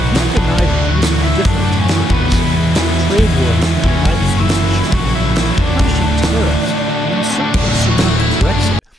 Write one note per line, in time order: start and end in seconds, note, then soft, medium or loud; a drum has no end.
0.00 0.27 B1 medium
0.00 0.14 B2 medium
0.00 0.14 F#3 medium
0.00 0.13 B3 medium
0.00 0.14 D#4 medium
0.00 0.36 D#4 medium
0.00 0.14 F#4 medium
0.00 0.15 B4 medium
0.00 0.58 B4 medium
0.14 0.37 B3 medium
0.14 0.36 D#4 medium
0.14 0.36 F#4 medium
0.14 0.35 B4 medium
0.14 snare loud
0.14 open hi-hat medium
0.36 0.55 B1 loud
0.36 0.57 B3 medium
0.36 0.87 D4 medium
0.36 0.57 D#4 medium
0.36 0.57 F#4 medium
0.36 0.56 B4 medium
0.36 0.87 D5 medium
0.36 kick medium
0.57 1.01 D2 medium
0.57 1.32 D2 loud
0.57 0.99 A2 loud
0.57 0.81 D3 loud
0.57 0.79 A3 loud
0.57 0.78 F#4 loud
0.57 kick loud
0.57 crash medium
0.79 0.99 D3 medium
0.79 1.00 A3 medium
0.79 1.00 F#4 medium
0.88 1.21 F#4 medium
0.88 1.22 F#5 medium
1.00 1.88 D2 medium
1.00 1.43 A2 medium
1.00 1.44 D3 medium
1.00 1.45 A3 medium
1.00 1.44 F#4 medium
1.00 snare loud
1.00 open hi-hat medium
1.22 1.43 E4 medium
1.22 1.45 E5 medium
1.44 1.88 D2 medium
1.44 2.01 F#2 medium
1.44 1.86 A2 loud
1.44 1.68 D3 loud
1.44 1.67 A3 medium
1.44 1.76 D4 medium
1.44 1.66 F#4 loud
1.44 1.79 D5 medium
1.44 kick loud
1.44 open hi-hat medium
1.67 1.87 D3 medium
1.67 1.88 A3 medium
1.67 1.88 F#4 medium
1.79 2.09 C#4 medium
1.79 2.12 C#5 medium
1.88 2.30 A2 medium
1.88 2.09 D3 medium
1.88 2.08 A3 medium
1.88 2.08 F#4 medium
1.88 snare loud
1.88 open hi-hat medium
2.09 2.28 D#2 medium
2.09 2.31 D3 medium
2.09 2.30 A3 medium
2.09 2.51 B3 medium
2.09 2.30 F#4 medium
2.09 2.52 B4 medium
2.09 kick medium
2.30 2.75 E2 medium
2.30 3.06 E2 loud
2.30 2.75 B2 medium
2.30 2.53 E3 medium
2.30 2.53 G#3 medium
2.30 2.52 B3 loud
2.30 2.51 E4 loud
2.30 kick loud
2.30 open hi-hat medium
2.52 2.73 E3 medium
2.52 2.74 G#3 medium
2.52 2.74 B3 medium
2.52 2.75 E4 medium
2.74 3.62 E2 medium
2.74 3.63 B2 medium
2.74 3.17 E3 medium
2.74 3.17 G#3 medium
2.74 3.18 B3 medium
2.74 3.18 E4 medium
2.74 snare loud
2.74 open hi-hat medium
3.09 snare soft
3.17 3.62 E2 medium
3.17 3.74 E2 medium
3.17 3.62 B2 loud
3.17 3.40 E3 medium
3.17 3.40 G#3 loud
3.17 3.39 B3 loud
3.17 3.38 E4 loud
3.17 kick loud
3.17 open hi-hat medium
3.39 3.60 E3 medium
3.39 3.61 G#3 medium
3.39 3.62 B3 medium
3.39 3.62 E4 medium
3.61 3.84 E3 medium
3.61 3.83 G#3 medium
3.61 3.82 B3 medium
3.61 3.81 E4 medium
3.61 snare loud
3.61 open hi-hat medium
3.83 4.02 E2 medium
3.83 4.04 E3 medium
3.83 4.05 G#3 medium
3.83 4.04 B3 medium
3.83 4.36 C#4 medium
3.83 4.04 E4 medium
3.83 4.42 C#5 medium
3.83 kick medium
4.03 4.80 F#1 loud
4.03 4.49 F#2 loud
4.03 4.49 C#3 loud
4.03 4.30 F#3 loud
4.03 4.28 A#3 medium
4.03 4.27 C#4 loud
4.03 4.27 F#4 loud
4.03 kick loud
4.03 open hi-hat medium
4.27 4.48 F#3 medium
4.27 4.49 A#3 medium
4.27 4.49 C#4 medium
4.27 4.51 F#4 medium
4.39 4.90 E4 medium
4.39 4.90 E5 medium
4.47 5.36 F#2 medium
4.47 5.36 C#3 medium
4.47 4.93 F#3 medium
4.47 4.92 A#3 medium
4.47 4.93 C#4 medium
4.47 snare loud
4.47 open hi-hat medium
4.51 4.94 F#4 medium
4.83 snare soft
4.92 5.49 A#1 medium
4.92 5.37 F#2 medium
4.92 5.37 C#3 medium
4.92 5.17 F#3 loud
4.92 5.16 A#3 medium
4.92 5.14 C#4 loud
4.92 5.14 F#4 medium
4.92 5.15 F#4 loud
4.92 5.15 F#5 loud
4.92 kick loud
4.92 open hi-hat medium
5.15 5.37 F#3 medium
5.15 5.37 A#3 medium
5.15 5.38 C#4 medium
5.15 5.56 E4 medium
5.15 5.39 F#4 medium
5.15 5.60 E5 loud
5.33 5.58 F#3 medium
5.33 snare loud
5.33 open hi-hat medium
5.37 5.59 F#3 medium
5.37 5.57 A#3 medium
5.37 5.57 C#4 medium
5.37 5.57 F#4 medium
5.58 5.77 E1 medium
5.58 5.80 F#3 medium
5.58 5.79 A#3 medium
5.58 5.79 C#4 medium
5.58 7.29 D4 medium
5.58 5.80 F#4 medium
5.58 7.29 D5 medium
5.58 kick medium
5.79 6.54 D1 loud
5.79 6.24 D2 medium
5.79 6.22 A2 loud
5.79 6.03 D3 loud
5.79 6.02 A3 loud
5.79 6.00 F#4 loud
5.79 kick loud
5.79 open hi-hat medium
6.01 6.23 D3 medium
6.01 6.23 A3 medium
6.01 6.24 F#4 medium
6.22 7.10 D2 medium
6.22 6.67 A2 medium
6.22 6.67 D3 medium
6.22 6.68 A3 medium
6.22 6.68 F#4 medium
6.22 snare loud
6.22 open hi-hat medium
6.67 7.11 D2 medium
6.67 7.11 A2 medium
6.67 6.91 D3 medium
6.67 6.90 A3 loud
6.67 6.88 F#4 loud
6.89 7.11 D3 soft
6.89 7.12 A3 medium
6.89 7.13 F#4 medium
7.12 7.54 A2 medium
7.12 7.34 D3 medium
7.12 7.33 A3 medium
7.12 7.32 F#4 medium
7.30 7.54 A3 medium
7.30 7.82 D4 medium
7.30 7.54 F#4 medium
7.30 7.69 D5 medium
7.35 7.54 D3 medium
7.54 8.29 D1 loud
7.54 7.98 D2 medium
7.54 7.97 A2 medium
7.54 7.77 D3 loud
7.54 7.76 A3 loud
7.54 7.74 F#4 loud
7.54 kick loud
7.54 crash loud
7.54 crash medium
7.69 7.82 C#5 medium
7.76 7.96 D2 medium
7.76 7.96 A2 medium
7.76 7.97 D3 medium
7.76 7.98 A3 medium
7.76 7.99 F#4 medium
7.76 crash medium
7.86 8.17 F#4 medium
7.86 8.18 F#5 medium
7.95 8.79 D2 medium
7.95 8.17 D2 medium
7.95 8.41 A2 medium
7.95 8.41 D3 medium
7.95 crash medium
7.99 8.42 A3 medium
7.99 8.43 F#4 medium
7.99 snare loud
8.18 8.39 D2 medium
8.18 8.39 A2 medium
8.18 8.40 D3 medium
8.18 8.40 E4 medium
8.18 8.40 E5 loud
8.18 crash medium
8.30 snare soft
8.41 8.79 F#1 medium
8.41 8.79 D2 medium
8.41 8.79 A2 loud
8.41 8.63 D3 loud
8.41 8.62 A3 loud
8.41 8.71 D4 medium
8.41 8.61 F#4 medium
8.41 8.72 D5 medium
8.41 kick loud
8.41 crash medium
8.63 8.79 D2 medium
8.63 8.79 A2 loud
8.63 8.79 D3 medium
8.63 8.79 A3 medium
8.63 8.79 F#4 medium
8.63 crash medium
8.72 8.79 C#4 medium
8.72 8.79 C#5 medium